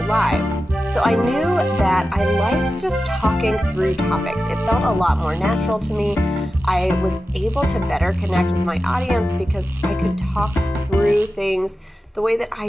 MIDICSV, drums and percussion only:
0, 0, Header, 1, 3, 480
1, 0, Start_track
1, 0, Key_signature, -1, "minor"
1, 0, Tempo, 365631
1, 908, Time_signature, 4, 2, 24, 8
1, 16631, End_track
2, 0, Start_track
2, 0, Title_t, "Two-headed folk drums"
2, 426, Note_on_c, 9, 36, 76
2, 431, Note_on_c, 9, 37, 71
2, 557, Note_off_c, 9, 36, 0
2, 562, Note_off_c, 9, 37, 0
2, 676, Note_on_c, 9, 37, 67
2, 807, Note_off_c, 9, 37, 0
2, 910, Note_on_c, 9, 36, 79
2, 1041, Note_off_c, 9, 36, 0
2, 1395, Note_on_c, 9, 37, 81
2, 1526, Note_off_c, 9, 37, 0
2, 2352, Note_on_c, 9, 37, 74
2, 2353, Note_on_c, 9, 36, 75
2, 2483, Note_off_c, 9, 37, 0
2, 2485, Note_off_c, 9, 36, 0
2, 2834, Note_on_c, 9, 36, 78
2, 2965, Note_off_c, 9, 36, 0
2, 3318, Note_on_c, 9, 37, 79
2, 3450, Note_off_c, 9, 37, 0
2, 4277, Note_on_c, 9, 36, 76
2, 4279, Note_on_c, 9, 37, 82
2, 4408, Note_off_c, 9, 36, 0
2, 4411, Note_off_c, 9, 37, 0
2, 4755, Note_on_c, 9, 36, 82
2, 4886, Note_off_c, 9, 36, 0
2, 5239, Note_on_c, 9, 37, 78
2, 5370, Note_off_c, 9, 37, 0
2, 6193, Note_on_c, 9, 36, 72
2, 6194, Note_on_c, 9, 37, 72
2, 6325, Note_off_c, 9, 36, 0
2, 6325, Note_off_c, 9, 37, 0
2, 6672, Note_on_c, 9, 36, 84
2, 6803, Note_off_c, 9, 36, 0
2, 7148, Note_on_c, 9, 37, 79
2, 7279, Note_off_c, 9, 37, 0
2, 8102, Note_on_c, 9, 37, 78
2, 8108, Note_on_c, 9, 36, 74
2, 8233, Note_off_c, 9, 37, 0
2, 8239, Note_off_c, 9, 36, 0
2, 8352, Note_on_c, 9, 37, 70
2, 8483, Note_off_c, 9, 37, 0
2, 8590, Note_on_c, 9, 36, 80
2, 8722, Note_off_c, 9, 36, 0
2, 9065, Note_on_c, 9, 37, 74
2, 9196, Note_off_c, 9, 37, 0
2, 10027, Note_on_c, 9, 36, 78
2, 10030, Note_on_c, 9, 37, 73
2, 10159, Note_off_c, 9, 36, 0
2, 10161, Note_off_c, 9, 37, 0
2, 10270, Note_on_c, 9, 37, 72
2, 10402, Note_off_c, 9, 37, 0
2, 10508, Note_on_c, 9, 36, 81
2, 10639, Note_off_c, 9, 36, 0
2, 10991, Note_on_c, 9, 37, 81
2, 11122, Note_off_c, 9, 37, 0
2, 11947, Note_on_c, 9, 37, 79
2, 11953, Note_on_c, 9, 36, 75
2, 12078, Note_off_c, 9, 37, 0
2, 12084, Note_off_c, 9, 36, 0
2, 12436, Note_on_c, 9, 36, 78
2, 12567, Note_off_c, 9, 36, 0
2, 12919, Note_on_c, 9, 37, 83
2, 13050, Note_off_c, 9, 37, 0
2, 13874, Note_on_c, 9, 36, 79
2, 13877, Note_on_c, 9, 37, 79
2, 14005, Note_off_c, 9, 36, 0
2, 14009, Note_off_c, 9, 37, 0
2, 14117, Note_on_c, 9, 37, 66
2, 14248, Note_off_c, 9, 37, 0
2, 14355, Note_on_c, 9, 36, 100
2, 14486, Note_off_c, 9, 36, 0
2, 16631, End_track
3, 0, Start_track
3, 0, Title_t, "Drums"
3, 413, Note_on_c, 9, 73, 71
3, 424, Note_on_c, 9, 63, 70
3, 544, Note_off_c, 9, 73, 0
3, 555, Note_off_c, 9, 63, 0
3, 649, Note_on_c, 9, 73, 65
3, 780, Note_off_c, 9, 73, 0
3, 890, Note_on_c, 9, 74, 67
3, 1021, Note_off_c, 9, 74, 0
3, 1385, Note_on_c, 9, 73, 73
3, 1399, Note_on_c, 9, 63, 89
3, 1516, Note_off_c, 9, 73, 0
3, 1530, Note_off_c, 9, 63, 0
3, 1620, Note_on_c, 9, 73, 71
3, 1630, Note_on_c, 9, 64, 75
3, 1751, Note_off_c, 9, 73, 0
3, 1761, Note_off_c, 9, 64, 0
3, 1867, Note_on_c, 9, 74, 71
3, 1999, Note_off_c, 9, 74, 0
3, 2352, Note_on_c, 9, 73, 67
3, 2356, Note_on_c, 9, 63, 72
3, 2356, Note_on_c, 9, 64, 72
3, 2483, Note_off_c, 9, 73, 0
3, 2487, Note_off_c, 9, 63, 0
3, 2487, Note_off_c, 9, 64, 0
3, 2592, Note_on_c, 9, 73, 66
3, 2723, Note_off_c, 9, 73, 0
3, 2838, Note_on_c, 9, 74, 71
3, 2969, Note_off_c, 9, 74, 0
3, 3314, Note_on_c, 9, 73, 70
3, 3316, Note_on_c, 9, 63, 85
3, 3445, Note_off_c, 9, 73, 0
3, 3447, Note_off_c, 9, 63, 0
3, 3552, Note_on_c, 9, 73, 73
3, 3683, Note_off_c, 9, 73, 0
3, 3790, Note_on_c, 9, 74, 68
3, 3921, Note_off_c, 9, 74, 0
3, 4265, Note_on_c, 9, 63, 80
3, 4277, Note_on_c, 9, 73, 70
3, 4396, Note_off_c, 9, 63, 0
3, 4409, Note_off_c, 9, 73, 0
3, 4502, Note_on_c, 9, 73, 67
3, 4633, Note_off_c, 9, 73, 0
3, 4753, Note_on_c, 9, 74, 71
3, 4884, Note_off_c, 9, 74, 0
3, 5229, Note_on_c, 9, 73, 68
3, 5231, Note_on_c, 9, 63, 89
3, 5361, Note_off_c, 9, 73, 0
3, 5363, Note_off_c, 9, 63, 0
3, 5473, Note_on_c, 9, 64, 74
3, 5473, Note_on_c, 9, 73, 72
3, 5604, Note_off_c, 9, 73, 0
3, 5605, Note_off_c, 9, 64, 0
3, 5706, Note_on_c, 9, 74, 65
3, 5837, Note_off_c, 9, 74, 0
3, 6185, Note_on_c, 9, 73, 63
3, 6196, Note_on_c, 9, 63, 78
3, 6196, Note_on_c, 9, 64, 70
3, 6317, Note_off_c, 9, 73, 0
3, 6328, Note_off_c, 9, 63, 0
3, 6328, Note_off_c, 9, 64, 0
3, 6424, Note_on_c, 9, 73, 66
3, 6555, Note_off_c, 9, 73, 0
3, 6665, Note_on_c, 9, 74, 69
3, 6796, Note_off_c, 9, 74, 0
3, 7150, Note_on_c, 9, 73, 67
3, 7153, Note_on_c, 9, 63, 83
3, 7281, Note_off_c, 9, 73, 0
3, 7285, Note_off_c, 9, 63, 0
3, 7382, Note_on_c, 9, 73, 67
3, 7390, Note_on_c, 9, 63, 70
3, 7513, Note_off_c, 9, 73, 0
3, 7521, Note_off_c, 9, 63, 0
3, 7629, Note_on_c, 9, 74, 70
3, 7760, Note_off_c, 9, 74, 0
3, 8103, Note_on_c, 9, 63, 72
3, 8112, Note_on_c, 9, 73, 71
3, 8235, Note_off_c, 9, 63, 0
3, 8243, Note_off_c, 9, 73, 0
3, 8352, Note_on_c, 9, 73, 70
3, 8484, Note_off_c, 9, 73, 0
3, 8579, Note_on_c, 9, 74, 72
3, 8710, Note_off_c, 9, 74, 0
3, 9062, Note_on_c, 9, 63, 87
3, 9069, Note_on_c, 9, 73, 67
3, 9194, Note_off_c, 9, 63, 0
3, 9200, Note_off_c, 9, 73, 0
3, 9312, Note_on_c, 9, 73, 71
3, 9443, Note_off_c, 9, 73, 0
3, 9550, Note_on_c, 9, 74, 70
3, 9681, Note_off_c, 9, 74, 0
3, 10021, Note_on_c, 9, 63, 71
3, 10021, Note_on_c, 9, 64, 74
3, 10029, Note_on_c, 9, 73, 66
3, 10153, Note_off_c, 9, 63, 0
3, 10153, Note_off_c, 9, 64, 0
3, 10160, Note_off_c, 9, 73, 0
3, 10274, Note_on_c, 9, 73, 67
3, 10405, Note_off_c, 9, 73, 0
3, 10511, Note_on_c, 9, 74, 74
3, 10642, Note_off_c, 9, 74, 0
3, 10986, Note_on_c, 9, 63, 94
3, 10993, Note_on_c, 9, 73, 66
3, 11117, Note_off_c, 9, 63, 0
3, 11125, Note_off_c, 9, 73, 0
3, 11227, Note_on_c, 9, 63, 77
3, 11232, Note_on_c, 9, 73, 64
3, 11358, Note_off_c, 9, 63, 0
3, 11364, Note_off_c, 9, 73, 0
3, 11476, Note_on_c, 9, 74, 75
3, 11607, Note_off_c, 9, 74, 0
3, 11953, Note_on_c, 9, 63, 74
3, 11954, Note_on_c, 9, 73, 69
3, 12084, Note_off_c, 9, 63, 0
3, 12086, Note_off_c, 9, 73, 0
3, 12202, Note_on_c, 9, 73, 73
3, 12333, Note_off_c, 9, 73, 0
3, 12446, Note_on_c, 9, 74, 78
3, 12578, Note_off_c, 9, 74, 0
3, 12921, Note_on_c, 9, 63, 95
3, 12933, Note_on_c, 9, 73, 66
3, 13053, Note_off_c, 9, 63, 0
3, 13065, Note_off_c, 9, 73, 0
3, 13150, Note_on_c, 9, 63, 107
3, 13171, Note_on_c, 9, 73, 74
3, 13281, Note_off_c, 9, 63, 0
3, 13302, Note_off_c, 9, 73, 0
3, 13410, Note_on_c, 9, 74, 68
3, 13542, Note_off_c, 9, 74, 0
3, 13632, Note_on_c, 9, 64, 82
3, 13763, Note_off_c, 9, 64, 0
3, 13886, Note_on_c, 9, 73, 70
3, 14017, Note_off_c, 9, 73, 0
3, 14114, Note_on_c, 9, 64, 77
3, 14130, Note_on_c, 9, 73, 70
3, 14246, Note_off_c, 9, 64, 0
3, 14261, Note_off_c, 9, 73, 0
3, 14345, Note_on_c, 9, 64, 103
3, 14365, Note_on_c, 9, 74, 103
3, 14476, Note_off_c, 9, 64, 0
3, 14496, Note_off_c, 9, 74, 0
3, 16631, End_track
0, 0, End_of_file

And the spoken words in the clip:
live. So I knew that I liked just talking through topics. It felt a lot more natural to me. I was able to better connect with my audience because I could talk through things the way that I